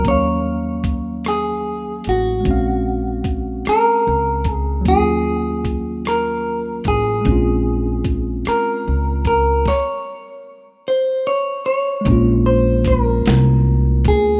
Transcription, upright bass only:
\new Staff \with { instrumentName = "Upright bass" } { \clef bass \time 6/8 \key bes \minor \tempo 4. = 50 ees,2~ ees,8 a,,8 | bes,,4. r8 des,4 | ees,2~ ees,8 a,,8 | bes,,4. r8 des,4 |
r2. | bes,,4. c,4 d,8 | }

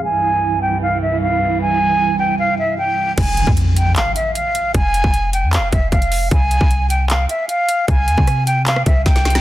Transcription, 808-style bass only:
\new Staff \with { instrumentName = "808-style bass" } { \clef bass \time 4/4 \key f \minor \tempo 4 = 153 r1 | r1 | f,,8. f,4~ f,16 aes,,8 r4. | f,,8. f,,4 f,16. f,,16. f,,8 f,,4 |
c,8. c,4.~ c,16 r4. | c,8 e,16 c4.~ c16 c,8 c,4 | }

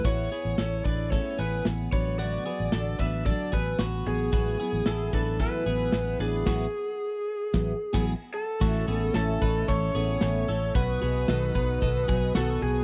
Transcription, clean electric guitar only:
\new Staff \with { instrumentName = "Clean electric guitar" } { \time 4/4 \key e \mixolydian \tempo 4 = 112 <b fis'>8 <b gis'>8 <cis' a'>8 <d' b'>8 <cis' a'>8 <b gis'>4 <d' b'>8 | <b fis'>8 <b gis'>8 <d' a'>8 <d' b'>8 <d' a'>8 <b gis'>8 <b fis'>4 | <b fis'>8 <b gis'>8 <e' a'>8 <d' b'>8 <e' a'>8 <b gis'>4 <d' b'>8 | <b fis'>8 r2 r16 <b gis'>8 r8. |
\key a \lydian <a fis'>8 <b gis'>8 <cis' a'>8 <dis' b'>8 <cis' a'>8 <b gis'>4 <cis' a'>8 | <b fis'>8 <b gis'>8 <dis' a'>8 <dis' b'>8 <dis' a'>8 <b gis'>8 <b fis'>4 | }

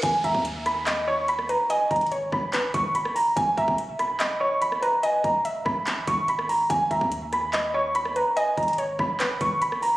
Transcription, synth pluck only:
\new Staff \with { instrumentName = "Synth pluck" } { \time 4/4 \key gis \minor \tempo 4 = 144 r8 e''8 r4 dis''8 cis''4 b'8 | dis''4 cis''4 b'2 | r8 e''8 r4 dis''8 cis''4 b'8 | dis''4 e''2 r4 |
r8 e''8 r4 dis''8 cis''4 b'8 | dis''4 cis''4 b'2 | }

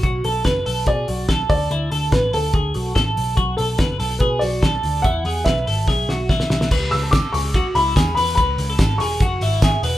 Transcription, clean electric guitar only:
\new Staff \with { instrumentName = "Clean electric guitar" } { \time 4/4 \key cis \phrygian \tempo 4 = 144 fis'8 a'8 b'8 a'8 gis'8 fis'8 a'4 | e'8 a'8 b'8 a'8 gis'8 fis'8 a'4 | fis'8 a'8 b'8 a'8 gis'8 fis'8 a'4 | e'8 gis'8 b'8 a'8 gis'8 fis'8 e'4 |
b'8. a'8. gis'8 fis'8 e'8 gis'8 b'8 | b'8. a'8. gis'8 fis'8 e'8 gis'8 b'8 | }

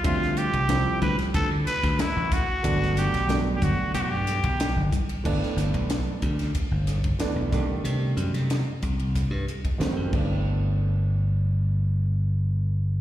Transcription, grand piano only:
\new Staff \with { instrumentName = "Grand piano" } { \time 4/4 \key g \major \tempo 4 = 92 <f g c' e''>4 <f g c' e'>4. r4. | <fis a b d'>4 <fis a b d'>4. r4. | <e a b d'>4. r4. <e a b d'>8 <ees g a d'>8~ | <ees g a d'>4 r2 <ees g a c'>8 <e a b d'>8~ |
<e a b d'>1 | }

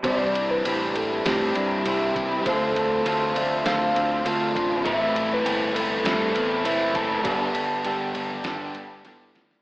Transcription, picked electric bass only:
\new Staff \with { instrumentName = "Picked electric bass" } { \clef bass \time 4/4 \key c \major \tempo 4 = 100 c,4 a,,4 a,8 g,8 c,4 | d,8 d,8 d,8 d,8 d,8 d,8 d,8 a,,8 | a,,4 g,,4 g,8 e,8 fis,,4 | g,,8 g,,8 g,,8 g,,8 g,,8 g,,8 g,,8 d,8 | }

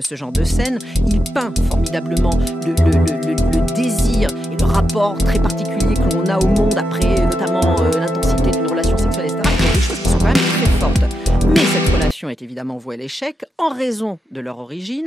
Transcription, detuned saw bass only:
\new Staff \with { instrumentName = "Detuned saw bass" } { \clef bass \time 4/4 \key e \minor \tempo 4 = 99 r8 e,,16 e,,16 r8 e,,16 e,,16 r8 e,,16 e,,16 r8 e,,16 e,,16 | r8 e,16 e,16 r8 e,,16 e,,16 r8 e,,16 e,,16 r8 e,,16 e,,16 | r8 e,,16 e,,16 r8 e,,16 e,,16 r8 e,,16 e,,16 r8 e,,16 e,,16 | r8 e,16 e,16 r8 e,,16 e,,16 r8 e,,16 e,,16 r8 e,,16 e,,16 |
r8 e,,16 e,,16 r8 e,,16 e,,16 r8 e,,16 e,,16 r8 e,,16 e,,16 | }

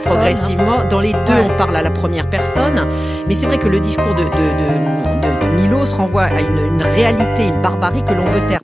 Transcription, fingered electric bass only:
\new Staff \with { instrumentName = "Fingered electric bass" } { \clef bass \time 4/4 \key g \phrygian \tempo 4 = 84 f,,8 f,,8 f,,8 f,,8 f,,8 f,8 f,,8 ees,8~ | ees,8 ees,8 ees,8 ees,8 ees,8 ees8 ees,8 g,,8~ | g,,8 g,,8 g,,8 g,,8 g,,8 g,8 g,,8 aes,,8 | }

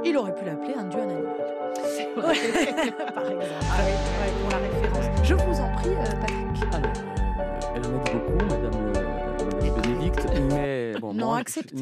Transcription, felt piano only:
\new Staff \with { instrumentName = "Felt piano" } { \time 4/4 \key g \minor \tempo 4 = 135 r8 d''4. c''8 bes'8 d''8 c''8 | d''4 a'2 c''8 d''8 | r8 d''4. c''8 bes'8 d''8 c''8 | d''4 bes'4 r2 |
r8 d''4. c''8 bes'8 d''8 c''8 | d''4 a'2 c''8 d''8 | }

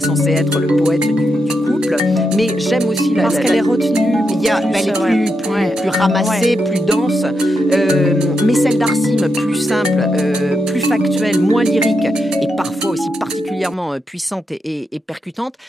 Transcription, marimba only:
\new Staff \with { instrumentName = "Marimba" } { \time 12/8 \key a \major \tempo 4. = 122 << { <a' d''>8 cis''4. b'4. b'4. fis'8 b'8 | cis''8 e''4. d''4. d''4. a'8 d''8 | e''8 gis''4. fis''4. fis''4. cis''8 fis''8 | cis''8 e''4. d''4. d''4. a'8 d''8 |
a'8 cis''4. b'4. b'4. fis'8 b'8 | cis''8 e''4. d''4. d''4. a'8 d''8 | e''8 e''8 d''8 e''8 fis''4. gis''4. fis''4 | } \\ { d4 r8 fis'4 r8 a4 r8 d'4 r8 | fis4 r8 a'4 r8 cis'4 r8 fis'4 r8 | a4 r8 cis''4 r8 e'4 r8 a'4 r8 | fis4 r8 a'4 r8 cis'4 r8 fis'4 r8 |
d4 r8 fis'4 r8 a4 r8 d'4 r8 | fis4 r8 a'4 r8 cis'4 r8 fis'4 r8 | a4 r8 cis''4 r8 e'4 r8 a'4 r8 | } >> }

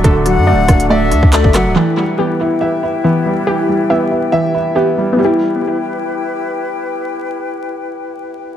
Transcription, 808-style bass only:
\new Staff \with { instrumentName = "808-style bass" } { \clef bass \time 4/4 \key e \minor \tempo 4 = 140 d,,8. fis,16. d,,16. d,,4 d,16 d,8 fis,,8 c,,16 | r1 | r1 | r1 |
r1 | }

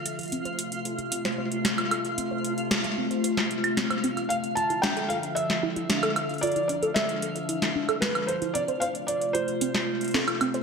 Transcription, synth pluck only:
\new Staff \with { instrumentName = "Synth pluck" } { \time 4/4 \key f \major \tempo 4 = 113 a'16 f'16 c'16 c''16 r8 a'16 f'16 c'16 c''16 c''16 r8. a'16 f'16 | c'16 c''16 r8 a'16 f'16 c'16 c''16 c''16 r8. c'16 c''16 c'16 f'16 | r8 f'16 e'16 d'16 a'16 a'16 r8. e'16 e'16 d'16 a'16 r8 | f'16 e'16 d'16 a'16 a'16 r8. e'16 e'16 d'16 a'16 r8 f'16 e'16 |
c'16 c''16 c''16 r8. f'16 f'16 c'16 c''16 r8 a'16 f'16 c'16 c''16 | }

